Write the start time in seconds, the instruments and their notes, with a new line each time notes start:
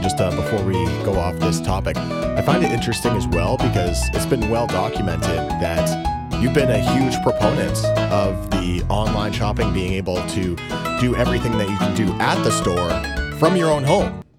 0.04 upright bass D2, steel-string acoustic guitar D3, resonator guitar played with a steel bar F#5
0.19 resonator guitar played with a steel bar E5
0.30 steel-string acoustic guitar D3 A3 D4 F#4, resonator guitar played with a steel bar D5
0.46 resonator guitar played with a steel bar B4
0.58 upright bass A1, steel-string acoustic guitar A2, resonator guitar played with a steel bar A4
0.73 resonator guitar played with a steel bar A#4
0.85 steel-string acoustic guitar D3 A3 D4 F#4, resonator guitar played with a steel bar B4
0.99 steel-string acoustic guitar D4 F#4, resonator guitar played with a steel bar C#5
1.13 steel-string acoustic guitar E2, upright bass E2, resonator guitar played with a steel bar B4
1.40 steel-string acoustic guitar E3 G#3 B3 E4, five-string banjo B3 E4
1.55 steel-string acoustic guitar B3 E4
1.68 upright bass B1, steel-string acoustic guitar B2
1.94 steel-string acoustic guitar E3 G#3 B3 E4, five-string banjo B3 E4
2.10 resonator guitar played with a steel bar D5
2.22 upright bass B1, steel-string acoustic guitar B2, resonator guitar played with a steel bar D#5
2.37 resonator guitar played with a steel bar E5
2.49 steel-string acoustic guitar F#3 B3 D#4 F#4, five-string banjo B3 D#4 F#4, resonator guitar played with a steel bar F#5
2.64 steel-string acoustic guitar D#4 F#4, resonator guitar played with a steel bar G5
2.77 upright bass C#2, steel-string acoustic guitar F#2, resonator guitar played with a steel bar F#5
2.92 resonator guitar played with a steel bar A5
3.04 upright bass B1, steel-string acoustic guitar B2, five-string banjo B3 D#4 F#4, resonator guitar played with a steel bar B5
3.20 resonator guitar played with a steel bar G#5
3.32 upright bass A1, steel-string acoustic guitar A2, resonator guitar played with a steel bar A5
3.47 resonator guitar played with a steel bar G#5
3.59 upright bass A1, steel-string acoustic guitar E3 A3 C#4 E4, five-string banjo A3 C#4 E4, resonator guitar played with a steel bar F#5
3.73 steel-string acoustic guitar C#4 E4, resonator guitar played with a steel bar F5
3.87 upright bass B1, steel-string acoustic guitar E2, resonator guitar played with a steel bar E5
4.02 resonator guitar played with a steel bar A5
4.13 upright bass C#2, steel-string acoustic guitar E3 A3 C#4 E4, five-string banjo A3 C#4 E4
4.28 steel-string acoustic guitar C#4 E4
4.41 upright bass D2, steel-string acoustic guitar D3, resonator guitar played with a steel bar A5
4.56 resonator guitar played with a steel bar G#5
4.69 steel-string acoustic guitar D3 A3 D4 F#4, five-string banjo A3 D4 F#4, resonator guitar played with a steel bar F#5
4.83 resonator guitar played with a steel bar E5
4.95 upright bass A1, steel-string acoustic guitar A2, resonator guitar played with a steel bar F#5
5.10 resonator guitar played with a steel bar A4
5.22 steel-string acoustic guitar D3 A3 D4 F#4, five-string banjo A3 D4 F#4, resonator guitar played with a steel bar D5
5.37 steel-string acoustic guitar D4 F#4, resonator guitar played with a steel bar F#5
5.50 steel-string acoustic guitar E2, upright bass E2, resonator guitar played with a steel bar G#5
5.64 resonator guitar played with a steel bar E5
5.76 upright bass E2, steel-string acoustic guitar E3 G#3 B3 E4, five-string banjo B3 E4, resonator guitar played with a steel bar D#5
5.91 steel-string acoustic guitar B3 E4, resonator guitar played with a steel bar F#5
6.05 upright bass D#2, steel-string acoustic guitar B2, resonator guitar played with a steel bar G#5
6.31 upright bass C#2, steel-string acoustic guitar E3 G#3 B3 E4, five-string banjo B3 E4
6.47 resonator guitar played with a steel bar E5
6.59 upright bass B1, steel-string acoustic guitar B2, resonator guitar played with a steel bar D#5
6.74 resonator guitar played with a steel bar E5
6.86 upright bass D#2, steel-string acoustic guitar F#3 B3 D#4 F#4, five-string banjo B3 D#4 F#4, resonator guitar played with a steel bar F#5
7.01 resonator guitar played with a steel bar G5
7.14 upright bass C#2, steel-string acoustic guitar F#2, resonator guitar played with a steel bar F#5
7.29 resonator guitar played with a steel bar D#5
7.41 upright bass B1, steel-string acoustic guitar F#3 B3 D#4 F#4, five-string banjo B3 D#4 F#4, resonator guitar played with a steel bar C#5
7.56 resonator guitar played with a steel bar B4
7.68 upright bass A1, steel-string acoustic guitar A2, resonator guitar played with a steel bar C#5
7.84 resonator guitar played with a steel bar D#5
7.95 steel-string acoustic guitar E3 A3 C#4 E4, five-string banjo A3 C#4 E4, resonator guitar played with a steel bar E5
8.10 steel-string acoustic guitar C#4 E4, resonator guitar played with a steel bar D#5
8.23 upright bass G#1, steel-string acoustic guitar G#2
8.51 upright bass F#1, steel-string acoustic guitar F#2, five-string banjo A3 C#4 E4
8.78 upright bass E1, steel-string acoustic guitar E2
9.05 steel-string acoustic guitar E3 G#3 B3 E4, five-string banjo B3 E4
9.19 steel-string acoustic guitar B3 E4
9.33 upright bass B1, steel-string acoustic guitar B2
9.60 steel-string acoustic guitar E3 G#3 B3 E4, five-string banjo B3 E4
9.75 steel-string acoustic guitar B3 E4
9.88 steel-string acoustic guitar E2, upright bass E2
10.15 upright bass E2, steel-string acoustic guitar E3 G#3 B3 E4, five-string banjo B3 E4
10.30 steel-string acoustic guitar B3 E4
10.43 upright bass D#2, steel-string acoustic guitar B2
10.57 mandolin G#4
10.69 upright bass C#2, steel-string acoustic guitar E3 G#3 B3 E4, five-string banjo B3 E4, mandolin B4
10.84 steel-string acoustic guitar B3 E4, mandolin E5
10.97 upright bass B1, steel-string acoustic guitar B2, mandolin D#5
11.13 mandolin C#5
11.24 steel-string acoustic guitar F#3 B3 D#4 F#4, five-string banjo B3 D#4 F#4, mandolin B4
11.40 steel-string acoustic guitar D#4 F#4, mandolin A4
11.52 steel-string acoustic guitar F#2, upright bass F#2, mandolin B4
11.68 mandolin A4
11.79 steel-string acoustic guitar F#3 B3 D#4 F#4, five-string banjo B3 D#4 F#4, mandolin G#4
11.95 mandolin G4
12.07 upright bass A1, steel-string acoustic guitar A2, mandolin A4
12.22 mandolin B4
12.34 steel-string acoustic guitar E3 A3 C#4 E4, five-string banjo A3 C#4 E4, mandolin C#5
12.50 mandolin D#5
12.62 upright bass B1, steel-string acoustic guitar E2, mandolin C#5
12.77 mandolin D#5
12.88 upright bass C#2, steel-string acoustic guitar E3 A3 C#4 E4, five-string banjo A3 C#4 E4, mandolin E5
13.03 steel-string acoustic guitar C#4 E4, mandolin G#5
13.17 upright bass D2, steel-string acoustic guitar D3, mandolin F#5
13.32 mandolin E5
13.43 steel-string acoustic guitar D3 A3 D4 F#4, five-string banjo A3 D4 F#4, mandolin D5
13.59 mandolin C#5
13.71 upright bass C#2, steel-string acoustic guitar G#2, mandolin D5
13.87 mandolin F#4
13.99 upright bass D2, steel-string acoustic guitar F#2, five-string banjo A3 D4 F#4